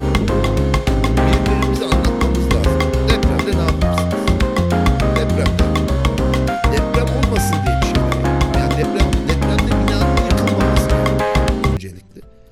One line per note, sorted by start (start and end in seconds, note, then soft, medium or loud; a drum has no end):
0.00 0.13 C#2 medium
0.00 0.23 G#3 medium
0.00 0.25 A#3 medium
0.00 0.23 C4 medium
0.00 0.23 C#4 medium
0.00 0.23 D#4 medium
0.00 0.23 G4 medium
0.00 0.25 A#4 medium
0.15 0.54 G#1 medium
0.15 kick medium
0.15 cross-stick medium
0.15 ride medium
0.28 0.76 C#3 medium
0.28 0.76 G#3 medium
0.28 0.76 C4 medium
0.28 0.76 D#4 medium
0.28 0.76 F4 medium
0.28 0.84 G#4 medium
0.28 0.83 C5 medium
0.28 kick medium
0.28 ride medium
0.44 cross-stick medium
0.57 0.72 C#2 medium
0.57 ride medium
0.74 kick medium
0.74 cross-stick medium
0.74 ride medium
0.87 1.15 G#1 medium
0.87 1.16 G#3 medium
0.87 1.16 C4 medium
0.87 1.16 C#4 medium
0.87 1.16 D#4 medium
0.87 1.16 G4 medium
0.87 kick loud
0.87 ride medium
1.04 cross-stick medium
1.15 1.43 C2 medium
1.15 1.76 G#3 medium
1.15 1.76 A#3 medium
1.15 1.47 C4 medium
1.15 1.76 D#4 medium
1.15 1.47 G4 medium
1.15 ride medium
1.33 kick medium
1.33 cross-stick medium
1.33 ride medium
1.46 1.73 C2 medium
1.46 1.92 C4 medium
1.46 2.02 G4 medium
1.46 2.02 G#4 medium
1.46 2.02 C5 medium
1.46 kick medium
1.46 ride medium
1.62 cross-stick medium
1.76 ride medium
1.92 2.04 C2 medium
1.92 2.85 G#3 medium
1.92 2.07 A#3 medium
1.92 2.65 C4 medium
1.92 2.84 D#4 medium
1.92 2.84 F4 medium
1.92 kick medium
1.92 cross-stick medium
1.92 ride medium
2.04 2.61 A#3 medium
2.04 2.61 A#4 medium
2.04 muted fretless electric bass stroke soft
2.04 kick loud
2.04 ride medium
2.21 2.48 C2 medium
2.21 cross-stick medium
2.35 ride medium
2.51 2.91 D#2 medium
2.51 kick medium
2.51 cross-stick medium
2.51 ride medium
2.64 3.09 C4 medium
2.64 3.09 G4 medium
2.64 3.20 G#4 medium
2.64 3.20 C5 medium
2.64 kick medium
2.64 ride medium
2.80 cross-stick medium
2.93 3.08 C2 medium
2.93 ride medium
3.10 3.82 G#3 medium
3.10 3.82 A#3 medium
3.10 3.82 C4 medium
3.10 3.82 D#4 medium
3.10 3.82 G4 medium
3.10 kick medium
3.10 cross-stick medium
3.10 ride medium
3.23 3.38 D#2 loud
3.23 kick loud
3.23 ride medium
3.39 cross-stick medium
3.52 3.79 D#2 loud
3.52 ride medium
3.68 kick medium
3.68 cross-stick medium
3.68 ride medium
3.81 4.09 F2 medium
3.81 4.10 D#5 medium
3.81 kick medium
3.81 ride medium
3.98 cross-stick medium
4.11 4.59 G#3 medium
4.11 4.59 A#3 medium
4.11 4.59 C4 medium
4.11 4.60 D#4 medium
4.11 4.60 G4 medium
4.11 4.40 C#5 medium
4.11 ride medium
4.27 4.40 F2 medium
4.27 kick medium
4.27 cross-stick medium
4.27 ride medium
4.40 4.70 C5 medium
4.40 kick loud
4.40 ride medium
4.57 4.85 F2 medium
4.57 cross-stick medium
4.70 4.95 G#3 medium
4.70 4.95 A#3 medium
4.70 4.95 C4 medium
4.70 4.95 D#4 medium
4.70 4.95 G#4 medium
4.70 5.00 F5 loud
4.70 ride medium
4.86 5.26 C2 medium
4.86 kick medium
4.86 cross-stick medium
4.86 ride medium
5.00 5.48 G#3 medium
5.00 5.48 A#3 medium
5.00 5.49 C4 medium
5.00 5.48 D#4 medium
5.00 5.48 G4 medium
5.00 5.56 D#5 medium
5.00 kick medium
5.00 ride medium
5.16 cross-stick medium
5.29 5.56 F2 medium
5.29 ride medium
5.46 kick medium
5.46 cross-stick medium
5.46 ride medium
5.59 5.85 D#2 medium
5.59 5.95 G#3 medium
5.59 5.95 A#3 medium
5.59 5.95 C4 medium
5.59 5.95 D#4 medium
5.59 5.95 G4 medium
5.59 5.88 D#5 medium
5.59 kick loud
5.59 ride medium
5.76 cross-stick medium
5.88 6.15 C2 medium
5.88 6.17 C#5 medium
5.88 ride medium
6.05 6.15 G#3 medium
6.05 6.15 A#3 medium
6.05 6.15 C4 medium
6.05 6.15 D#4 medium
6.05 6.15 A#4 medium
6.05 kick medium
6.05 cross-stick medium
6.05 ride medium
6.18 6.45 C2 medium
6.18 6.53 G3 medium
6.18 6.53 A#3 medium
6.18 6.53 C4 medium
6.18 6.53 D#4 medium
6.18 6.53 G4 medium
6.18 6.48 C5 medium
6.18 kick medium
6.18 ride medium
6.34 cross-stick medium
6.47 6.76 F5 loud
6.47 ride medium
6.64 6.76 C2 medium
6.64 7.56 G3 medium
6.64 7.56 A#3 medium
6.64 7.56 C4 medium
6.64 7.56 D#4 medium
6.64 7.56 A#4 medium
6.64 kick medium
6.64 cross-stick medium
6.64 ride medium
6.77 7.33 D#5 medium
6.77 kick loud
6.77 ride medium
6.94 7.21 C2 medium
6.94 cross-stick medium
7.07 ride medium
7.23 7.62 G2 medium
7.23 kick medium
7.23 cross-stick medium
7.23 ride medium
7.36 7.65 G5 loud
7.36 kick medium
7.36 ride medium
7.53 cross-stick medium
7.66 7.81 C2 medium
7.66 7.94 F5 medium
7.66 ride medium
7.82 8.24 G3 medium
7.82 8.24 A#3 medium
7.82 8.24 C4 medium
7.82 8.23 D#4 medium
7.82 8.23 F4 medium
7.82 kick medium
7.82 cross-stick medium
7.82 ride medium
7.95 8.25 C2 loud
7.95 8.24 D#5 medium
7.95 kick loud
7.95 ride medium
8.12 cross-stick medium
8.24 8.52 C#2 loud
8.24 8.73 G#3 medium
8.24 8.73 C4 medium
8.24 8.73 C#4 medium
8.24 8.73 D#4 medium
8.24 8.73 F4 medium
8.24 8.53 G#5 loud
8.24 ride medium
8.41 kick medium
8.41 cross-stick medium
8.41 ride medium
8.51 8.81 C#2 medium
8.51 8.54 E5 medium
8.51 kick medium
8.51 ride medium
8.55 9.09 F5 medium
8.71 cross-stick medium
8.82 9.30 G#3 medium
8.82 9.30 C4 medium
8.82 9.30 C#4 medium
8.82 9.31 D#4 medium
8.82 9.30 F4 medium
8.82 ride medium
9.00 9.12 C#2 medium
9.00 kick medium
9.00 cross-stick medium
9.00 ride medium
9.13 muted fretless electric bass stroke soft
9.13 kick loud
9.13 ride medium
9.28 9.56 C#2 medium
9.28 cross-stick medium
9.41 9.65 G#3 medium
9.41 9.66 C4 medium
9.41 9.65 C#4 medium
9.41 9.65 D#4 medium
9.41 9.66 G#4 loud
9.41 ride medium
9.59 9.98 G#1 medium
9.59 kick medium
9.59 cross-stick medium
9.59 ride medium
9.71 10.19 G#3 medium
9.71 10.19 C4 medium
9.71 10.19 C#4 medium
9.71 10.19 D#4 medium
9.71 10.19 G#4 medium
9.71 kick medium
9.71 ride medium
9.88 cross-stick medium
10.00 10.16 C#2 medium
10.00 10.30 F4 medium
10.00 10.30 C5 medium
10.00 10.30 C#5 medium
10.00 10.30 F5 medium
10.00 ride medium
10.17 kick medium
10.17 cross-stick medium
10.17 ride medium
10.29 10.62 G2 loud
10.29 10.59 G#3 medium
10.29 10.59 C4 medium
10.29 10.59 C#4 medium
10.29 10.59 D#4 medium
10.29 10.59 G4 medium
10.29 10.60 G#4 medium
10.29 10.59 C5 medium
10.29 10.59 D#5 medium
10.29 kick loud
10.29 ride medium
10.47 cross-stick medium
10.60 10.87 C2 medium
10.60 11.19 G#3 medium
10.60 11.19 A#3 medium
10.60 11.19 C4 medium
10.60 10.90 D#4 medium
10.60 11.19 G4 medium
10.60 10.89 C5 medium
10.60 10.89 D#5 medium
10.60 10.89 G5 loud
10.60 ride medium
10.76 kick medium
10.76 cross-stick medium
10.76 ride medium
10.89 11.17 C2 loud
10.89 11.19 D#4 medium
10.89 11.19 G#4 medium
10.89 11.19 C5 medium
10.89 11.19 D#5 medium
10.89 kick medium
10.89 ride medium
11.06 cross-stick medium
11.19 11.48 G#4 medium
11.19 11.48 C5 medium
11.19 11.48 D#5 medium
11.19 11.48 G#5 loud
11.19 ride medium
11.35 11.47 C2 medium
11.35 11.77 G#3 medium
11.35 11.77 A#3 medium
11.35 11.77 C4 medium
11.35 11.77 D#4 medium
11.35 11.77 G4 medium
11.35 kick medium
11.35 cross-stick medium
11.35 ride medium
11.48 kick loud
11.48 ride medium
11.64 11.77 C2 medium
11.64 cross-stick medium